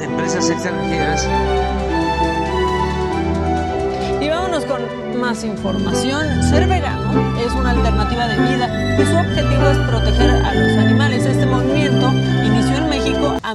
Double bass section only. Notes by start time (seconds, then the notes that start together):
Already playing: G1
0.68 C2
1.89 C#2
2.50 D2
3.10 E2
3.71 C2
4.34 D2
4.97 D2
5.60 G1
6.21 E1
6.82 C2
7.44 C2
8.07 D2
8.67 G1
9.28 B1
9.88 B1
10.49 A1
11.09 B1
11.69 C2
12.90 C2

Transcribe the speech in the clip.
empresas extranjeras Y vámonos con más información. Ser vegano es una alternativa de vida y su objetivo es proteger a los animales. Este movimiento inició en México a